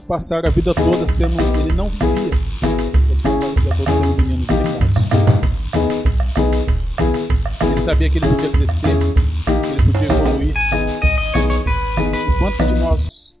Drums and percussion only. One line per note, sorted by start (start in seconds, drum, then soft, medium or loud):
0.45 bombo low medium
0.45 high conga soft
0.45 high timbale medium
0.45 long guiro medium
0.77 bombo rim medium
0.77 high conga medium
0.77 high timbale medium
0.77 short guiro medium
0.92 high timbale medium
0.92 short guiro medium
1.08 bombo low medium
1.08 high conga soft
1.08 high timbale medium
1.08 long guiro medium
1.24 bombo rim medium
1.39 bombo rim medium
1.39 high conga medium
1.39 high timbale medium
1.39 short guiro medium
1.54 high timbale medium
1.54 short guiro medium
1.70 bombo low medium
1.70 high conga soft
1.70 high timbale medium
1.70 long guiro medium
2.01 bombo rim medium
2.01 high conga medium
2.01 high timbale medium
2.01 short guiro medium
2.16 high timbale medium
2.16 short guiro medium
2.32 bombo low medium
2.32 high conga soft
2.32 high timbale medium
2.32 long guiro medium
2.62 bombo rim medium
2.62 high conga medium
2.62 high timbale medium
2.62 short guiro medium
2.78 high timbale medium
2.78 short guiro medium
2.93 bombo low medium
2.93 high conga soft
2.93 high timbale medium
2.93 long guiro medium
3.24 bombo rim medium
3.24 high conga medium
3.24 high timbale medium
3.24 short guiro medium
3.41 high timbale medium
3.41 short guiro medium
3.56 bombo low medium
3.56 high conga soft
3.56 high timbale medium
3.56 long guiro medium
3.71 bombo rim medium
3.86 bombo rim medium
3.86 high conga medium
3.86 high timbale medium
3.86 low timbale medium
3.86 short guiro medium
4.03 high timbale medium
4.03 short guiro medium
4.18 bombo low medium
4.18 high conga soft
4.18 high timbale medium
4.18 long guiro medium
4.49 bombo rim medium
4.49 high conga medium
4.49 high timbale medium
4.49 short guiro medium
4.64 high conga medium
4.64 high timbale medium
4.64 short guiro medium
4.80 bombo low medium
4.80 high conga medium
4.80 high timbale medium
4.80 long guiro medium
4.96 bombo rim medium
4.96 low conga medium
5.11 bombo rim medium
5.11 low conga medium
5.11 high timbale medium
5.11 low timbale medium
5.11 short guiro medium
5.27 low conga loud
5.27 high timbale medium
5.27 short guiro medium
5.43 bombo low medium
5.43 high conga soft
5.43 high timbale medium
5.43 long guiro medium
5.73 bombo rim medium
5.73 high conga medium
5.73 high timbale medium
5.73 short guiro medium
5.90 high timbale medium
5.90 short guiro medium
6.05 bombo low medium
6.05 high conga soft
6.05 high timbale medium
6.05 long guiro medium
6.20 bombo rim medium
6.36 bombo rim medium
6.36 high conga medium
6.36 high timbale medium
6.36 short guiro medium
6.53 high timbale medium
6.53 short guiro medium
6.67 bombo low medium
6.67 high conga soft
6.67 high timbale medium
6.67 long guiro medium
6.98 bombo rim medium
6.98 high conga medium
6.98 high timbale medium
6.98 short guiro medium
7.14 high timbale medium
7.14 short guiro medium
7.30 bombo low medium
7.30 high conga soft
7.30 high timbale medium
7.30 long guiro medium
7.46 bombo rim medium
7.61 bombo rim medium
7.61 high conga medium
7.61 high timbale medium
7.61 low timbale medium
7.61 short guiro medium
7.76 high timbale medium
7.76 short guiro medium
7.92 bombo low medium
7.92 high conga soft
7.92 high timbale medium
7.92 long guiro medium
8.23 bombo rim medium
8.23 high conga medium
8.23 high timbale medium
8.23 short guiro medium
8.39 high timbale medium
8.39 short guiro medium
8.54 bombo low medium
8.54 high conga soft
8.54 high timbale medium
8.54 long guiro medium
8.69 bombo rim medium
8.84 bombo rim medium
8.84 high conga medium
8.84 high timbale medium
8.84 short guiro medium
9.00 high timbale medium
9.00 short guiro medium
9.16 bombo low medium
9.16 high conga soft
9.16 high timbale medium
9.16 long guiro medium
9.47 bombo rim medium
9.47 high conga medium
9.47 high timbale medium
9.47 short guiro medium
9.63 high timbale medium
9.63 short guiro medium
9.78 bombo low medium
9.78 high conga soft
9.78 high timbale medium
9.78 long guiro medium
9.95 high timbale medium
10.09 bombo low medium
10.09 bombo rim medium
10.09 high conga medium
10.09 high timbale medium
10.09 short guiro medium
10.25 low timbale medium
10.25 short guiro medium
10.40 bombo low medium
10.40 high conga soft
10.40 long guiro medium
10.71 bombo rim medium
10.71 high conga medium
10.71 short guiro medium
10.87 short guiro medium
11.03 bombo low medium
11.03 high conga soft
11.03 long guiro medium
11.35 bombo rim medium
11.35 high conga medium
11.35 short guiro medium
11.50 short guiro medium
11.66 bombo low medium
11.66 high conga soft
11.66 long guiro medium
11.97 bombo rim medium
11.97 high conga medium
11.97 short guiro medium
12.13 short guiro medium
12.28 bombo low medium
12.28 high conga soft
12.28 long guiro medium
12.60 bombo rim medium
12.60 high conga medium
12.60 short guiro medium
12.75 short guiro medium
12.91 bombo low medium
12.91 high conga soft
12.91 long guiro medium